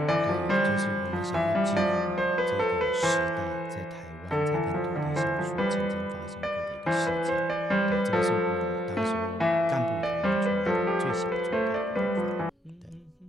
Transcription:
0, 0, Header, 1, 2, 480
1, 0, Start_track
1, 0, Tempo, 849858
1, 987, Time_signature, 6, 3, 24, 8
1, 7057, End_track
2, 0, Start_track
2, 0, Title_t, "Grand piano"
2, 0, Program_c, 0, 0
2, 48, Note_on_c, 0, 74, 83
2, 50, Note_on_c, 0, 52, 70
2, 157, Note_off_c, 0, 52, 0
2, 164, Note_on_c, 0, 53, 63
2, 191, Note_off_c, 0, 74, 0
2, 274, Note_off_c, 0, 53, 0
2, 279, Note_on_c, 0, 55, 74
2, 282, Note_on_c, 0, 72, 83
2, 623, Note_off_c, 0, 55, 0
2, 638, Note_on_c, 0, 53, 60
2, 740, Note_off_c, 0, 72, 0
2, 750, Note_off_c, 0, 53, 0
2, 757, Note_on_c, 0, 52, 66
2, 759, Note_on_c, 0, 76, 78
2, 869, Note_off_c, 0, 52, 0
2, 875, Note_on_c, 0, 55, 69
2, 904, Note_off_c, 0, 76, 0
2, 988, Note_off_c, 0, 55, 0
2, 997, Note_on_c, 0, 53, 70
2, 997, Note_on_c, 0, 74, 85
2, 1142, Note_off_c, 0, 74, 0
2, 1229, Note_on_c, 0, 72, 80
2, 1344, Note_off_c, 0, 72, 0
2, 1345, Note_on_c, 0, 71, 77
2, 1462, Note_off_c, 0, 71, 0
2, 1465, Note_on_c, 0, 69, 78
2, 1583, Note_off_c, 0, 69, 0
2, 1587, Note_on_c, 0, 71, 73
2, 1690, Note_off_c, 0, 53, 0
2, 1703, Note_off_c, 0, 71, 0
2, 1710, Note_on_c, 0, 52, 70
2, 1713, Note_on_c, 0, 72, 81
2, 2410, Note_off_c, 0, 52, 0
2, 2412, Note_off_c, 0, 72, 0
2, 2434, Note_on_c, 0, 69, 69
2, 2435, Note_on_c, 0, 50, 58
2, 2550, Note_off_c, 0, 50, 0
2, 2565, Note_on_c, 0, 52, 55
2, 2676, Note_off_c, 0, 52, 0
2, 2678, Note_on_c, 0, 53, 57
2, 2793, Note_off_c, 0, 53, 0
2, 2800, Note_on_c, 0, 50, 56
2, 2901, Note_off_c, 0, 69, 0
2, 2914, Note_off_c, 0, 50, 0
2, 2915, Note_on_c, 0, 72, 66
2, 2916, Note_on_c, 0, 52, 60
2, 3032, Note_off_c, 0, 52, 0
2, 3043, Note_on_c, 0, 53, 57
2, 3064, Note_off_c, 0, 72, 0
2, 3153, Note_on_c, 0, 71, 70
2, 3155, Note_off_c, 0, 53, 0
2, 3155, Note_on_c, 0, 55, 61
2, 3617, Note_off_c, 0, 71, 0
2, 3633, Note_on_c, 0, 74, 71
2, 3781, Note_off_c, 0, 74, 0
2, 3850, Note_off_c, 0, 55, 0
2, 3876, Note_on_c, 0, 52, 75
2, 3876, Note_on_c, 0, 72, 66
2, 3990, Note_off_c, 0, 72, 0
2, 3992, Note_on_c, 0, 71, 61
2, 4108, Note_off_c, 0, 71, 0
2, 4115, Note_on_c, 0, 72, 66
2, 4230, Note_off_c, 0, 72, 0
2, 4234, Note_on_c, 0, 74, 66
2, 4339, Note_off_c, 0, 52, 0
2, 4349, Note_off_c, 0, 74, 0
2, 4350, Note_on_c, 0, 72, 65
2, 4352, Note_on_c, 0, 55, 77
2, 4466, Note_off_c, 0, 72, 0
2, 4471, Note_on_c, 0, 71, 67
2, 4499, Note_off_c, 0, 55, 0
2, 4586, Note_off_c, 0, 71, 0
2, 4591, Note_on_c, 0, 69, 72
2, 4592, Note_on_c, 0, 53, 82
2, 5052, Note_off_c, 0, 53, 0
2, 5065, Note_on_c, 0, 57, 79
2, 5213, Note_off_c, 0, 57, 0
2, 5283, Note_off_c, 0, 69, 0
2, 5311, Note_on_c, 0, 52, 80
2, 5313, Note_on_c, 0, 76, 72
2, 5657, Note_off_c, 0, 76, 0
2, 5666, Note_on_c, 0, 74, 68
2, 5772, Note_off_c, 0, 52, 0
2, 5781, Note_off_c, 0, 74, 0
2, 5782, Note_on_c, 0, 55, 78
2, 5786, Note_on_c, 0, 72, 67
2, 5901, Note_off_c, 0, 72, 0
2, 5906, Note_on_c, 0, 71, 64
2, 5931, Note_off_c, 0, 55, 0
2, 6021, Note_off_c, 0, 71, 0
2, 6023, Note_on_c, 0, 53, 76
2, 6023, Note_on_c, 0, 69, 68
2, 6139, Note_off_c, 0, 69, 0
2, 6140, Note_on_c, 0, 67, 61
2, 6258, Note_off_c, 0, 67, 0
2, 6267, Note_on_c, 0, 69, 60
2, 6382, Note_off_c, 0, 69, 0
2, 6392, Note_on_c, 0, 71, 58
2, 6490, Note_off_c, 0, 53, 0
2, 6505, Note_off_c, 0, 71, 0
2, 6509, Note_on_c, 0, 57, 64
2, 6509, Note_on_c, 0, 72, 57
2, 6624, Note_off_c, 0, 72, 0
2, 6633, Note_on_c, 0, 74, 54
2, 6658, Note_off_c, 0, 57, 0
2, 6747, Note_off_c, 0, 74, 0
2, 6752, Note_on_c, 0, 71, 57
2, 6756, Note_on_c, 0, 55, 58
2, 6870, Note_off_c, 0, 55, 0
2, 6875, Note_on_c, 0, 53, 53
2, 6990, Note_off_c, 0, 53, 0
2, 7000, Note_on_c, 0, 52, 54
2, 7057, Note_off_c, 0, 52, 0
2, 7057, Note_off_c, 0, 71, 0
2, 7057, End_track
0, 0, End_of_file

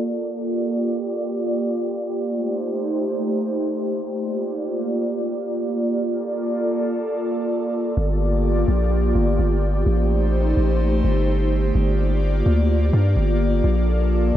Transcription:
0, 0, Header, 1, 3, 480
1, 0, Start_track
1, 0, Key_signature, -2, "minor"
1, 0, Tempo, 472441
1, 420, Time_signature, 4, 2, 24, 8
1, 14599, End_track
2, 0, Start_track
2, 0, Title_t, "Analog synth pad"
2, 0, Program_c, 0, 89
2, 0, Note_on_c, 0, 58, 82
2, 0, Note_on_c, 0, 65, 73
2, 0, Note_on_c, 0, 69, 74
2, 0, Note_on_c, 0, 74, 92
2, 381, Note_off_c, 0, 74, 0
2, 400, Note_off_c, 0, 69, 0
2, 419, Note_on_c, 0, 74, 89
2, 420, Note_on_c, 0, 67, 72
2, 2299, Note_off_c, 0, 65, 0
2, 2301, Note_off_c, 0, 58, 0
2, 2320, Note_off_c, 0, 74, 0
2, 2339, Note_on_c, 0, 72, 87
2, 2340, Note_on_c, 0, 57, 82
2, 2340, Note_on_c, 0, 63, 75
2, 4240, Note_off_c, 0, 57, 0
2, 4240, Note_off_c, 0, 63, 0
2, 4240, Note_off_c, 0, 72, 0
2, 4260, Note_on_c, 0, 58, 82
2, 4260, Note_on_c, 0, 65, 75
2, 4260, Note_on_c, 0, 74, 87
2, 6139, Note_off_c, 0, 67, 0
2, 6180, Note_on_c, 0, 69, 73
2, 8061, Note_off_c, 0, 65, 0
2, 8061, Note_off_c, 0, 74, 0
2, 8062, Note_off_c, 0, 58, 0
2, 8080, Note_off_c, 0, 69, 0
2, 8098, Note_on_c, 0, 58, 85
2, 8098, Note_on_c, 0, 65, 77
2, 8098, Note_on_c, 0, 67, 78
2, 8099, Note_on_c, 0, 74, 90
2, 10000, Note_off_c, 0, 58, 0
2, 10000, Note_off_c, 0, 65, 0
2, 10000, Note_off_c, 0, 74, 0
2, 10020, Note_on_c, 0, 57, 82
2, 10020, Note_on_c, 0, 63, 74
2, 10020, Note_on_c, 0, 72, 92
2, 11920, Note_off_c, 0, 63, 0
2, 11920, Note_off_c, 0, 72, 0
2, 11921, Note_off_c, 0, 57, 0
2, 11941, Note_on_c, 0, 58, 83
2, 11941, Note_on_c, 0, 65, 75
2, 11941, Note_on_c, 0, 74, 93
2, 13818, Note_off_c, 0, 67, 0
2, 13860, Note_on_c, 0, 69, 76
2, 14599, Note_off_c, 0, 58, 0
2, 14599, Note_off_c, 0, 65, 0
2, 14599, Note_off_c, 0, 69, 0
2, 14599, Note_off_c, 0, 74, 0
2, 14599, End_track
3, 0, Start_track
3, 0, Title_t, "808-style bass"
3, 0, Program_c, 1, 38
3, 8100, Note_on_c, 1, 31, 110
3, 8791, Note_off_c, 1, 31, 0
3, 8820, Note_on_c, 1, 34, 104
3, 9280, Note_off_c, 1, 34, 0
3, 9300, Note_on_c, 1, 31, 103
3, 9530, Note_off_c, 1, 31, 0
3, 9540, Note_on_c, 1, 31, 103
3, 10000, Note_off_c, 1, 31, 0
3, 10020, Note_on_c, 1, 33, 108
3, 10711, Note_off_c, 1, 33, 0
3, 10740, Note_on_c, 1, 33, 101
3, 11200, Note_off_c, 1, 33, 0
3, 11220, Note_on_c, 1, 31, 100
3, 11911, Note_off_c, 1, 31, 0
3, 11939, Note_on_c, 1, 31, 114
3, 12631, Note_off_c, 1, 31, 0
3, 12659, Note_on_c, 1, 38, 102
3, 13120, Note_off_c, 1, 38, 0
3, 13139, Note_on_c, 1, 43, 101
3, 13370, Note_off_c, 1, 43, 0
3, 13379, Note_on_c, 1, 31, 103
3, 13840, Note_off_c, 1, 31, 0
3, 13860, Note_on_c, 1, 34, 106
3, 14551, Note_off_c, 1, 34, 0
3, 14599, End_track
0, 0, End_of_file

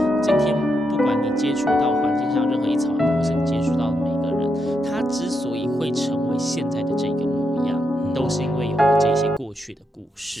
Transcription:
0, 0, Header, 1, 2, 480
1, 0, Start_track
1, 0, Tempo, 1327434
1, 1088, Time_signature, 4, 2, 24, 8
1, 1567, Tempo, 1287554
1, 3007, Tempo, 1188119
1, 3480, End_track
2, 0, Start_track
2, 0, Title_t, "Grand piano"
2, 0, Program_c, 0, 0
2, 0, Control_c, 0, 64, 127
2, 0, Note_on_c, 0, 37, 44
2, 0, Note_on_c, 0, 54, 35
2, 0, Note_on_c, 0, 59, 33
2, 0, Note_on_c, 0, 63, 32
2, 0, Note_on_c, 0, 75, 68
2, 0, Note_on_c, 0, 78, 30
2, 0, Note_on_c, 0, 83, 30
2, 0, Note_on_c, 0, 87, 30
2, 0, Note_on_c, 0, 90, 29
2, 68, Note_off_c, 0, 59, 0
2, 101, Note_off_c, 0, 37, 0
2, 101, Note_off_c, 0, 78, 0
2, 103, Note_on_c, 0, 74, 60
2, 106, Note_off_c, 0, 83, 0
2, 110, Note_on_c, 0, 38, 41
2, 112, Note_off_c, 0, 63, 0
2, 112, Note_off_c, 0, 87, 0
2, 113, Note_off_c, 0, 75, 0
2, 117, Note_off_c, 0, 90, 0
2, 125, Control_c, 0, 64, 0
2, 129, Note_off_c, 0, 54, 0
2, 190, Control_c, 0, 64, 127
2, 227, Note_on_c, 0, 62, 32
2, 353, Note_off_c, 0, 74, 0
2, 357, Note_on_c, 0, 71, 53
2, 358, Note_on_c, 0, 60, 29
2, 434, Note_off_c, 0, 62, 0
2, 488, Note_on_c, 0, 62, 31
2, 563, Note_off_c, 0, 60, 0
2, 604, Note_on_c, 0, 78, 61
2, 607, Note_on_c, 0, 57, 32
2, 613, Note_off_c, 0, 71, 0
2, 687, Note_off_c, 0, 62, 0
2, 731, Note_on_c, 0, 62, 31
2, 803, Note_off_c, 0, 57, 0
2, 851, Note_on_c, 0, 60, 27
2, 920, Note_off_c, 0, 62, 0
2, 962, Note_on_c, 0, 62, 29
2, 1039, Note_off_c, 0, 60, 0
2, 1069, Note_off_c, 0, 38, 0
2, 1082, Note_on_c, 0, 76, 52
2, 1083, Note_off_c, 0, 78, 0
2, 1084, Note_off_c, 0, 62, 0
2, 1084, Note_on_c, 0, 40, 33
2, 1093, Control_c, 0, 64, 0
2, 1160, Control_c, 0, 64, 127
2, 1208, Note_on_c, 0, 61, 27
2, 1327, Note_on_c, 0, 59, 27
2, 1401, Note_off_c, 0, 61, 0
2, 1446, Note_on_c, 0, 61, 30
2, 1520, Note_off_c, 0, 59, 0
2, 1560, Note_on_c, 0, 56, 28
2, 1639, Note_off_c, 0, 61, 0
2, 1689, Note_on_c, 0, 61, 27
2, 1757, Note_off_c, 0, 56, 0
2, 1807, Note_on_c, 0, 59, 27
2, 1881, Note_off_c, 0, 61, 0
2, 1928, Note_on_c, 0, 61, 26
2, 2000, Note_off_c, 0, 59, 0
2, 2033, Note_off_c, 0, 40, 0
2, 2048, Note_on_c, 0, 47, 28
2, 2122, Note_off_c, 0, 61, 0
2, 2171, Note_on_c, 0, 61, 27
2, 2242, Note_off_c, 0, 47, 0
2, 2295, Note_on_c, 0, 59, 26
2, 2363, Note_off_c, 0, 61, 0
2, 2409, Note_on_c, 0, 61, 29
2, 2484, Note_off_c, 0, 59, 0
2, 2525, Note_on_c, 0, 56, 29
2, 2526, Note_off_c, 0, 76, 0
2, 2600, Note_off_c, 0, 61, 0
2, 2649, Note_on_c, 0, 61, 26
2, 2720, Note_off_c, 0, 56, 0
2, 2774, Note_on_c, 0, 59, 26
2, 2845, Note_off_c, 0, 61, 0
2, 2891, Note_on_c, 0, 61, 27
2, 2964, Note_off_c, 0, 59, 0
2, 3007, Note_on_c, 0, 32, 47
2, 3008, Note_off_c, 0, 61, 0
2, 3016, Control_c, 0, 64, 0
2, 3084, Control_c, 0, 64, 127
2, 3245, Note_on_c, 0, 80, 69
2, 3248, Note_on_c, 0, 77, 51
2, 3249, Note_on_c, 0, 73, 51
2, 3251, Note_on_c, 0, 68, 51
2, 3473, Note_off_c, 0, 32, 0
2, 3480, Note_off_c, 0, 68, 0
2, 3480, Note_off_c, 0, 73, 0
2, 3480, Note_off_c, 0, 77, 0
2, 3480, Note_off_c, 0, 80, 0
2, 3480, End_track
0, 0, End_of_file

